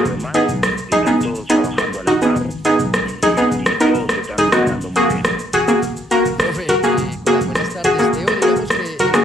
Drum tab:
HH |--x---x---x---x-|--x---x---x---x-|--x---x---x---x-|--x---x---x---x-|
SH |xxxxxxxxxxxxxxxx|xxxxxxxxxxxxxxxx|xxxxxxxxxxxxxxxx|xxxxxxxxxxxxxxxx|
SD |----r-------r---|----r----r--r--r|----r-------r---|----r----r--r--r|
BD |o--o----o--o----|o--o----o--o----|o--o----o--o----|o--o----o--o----|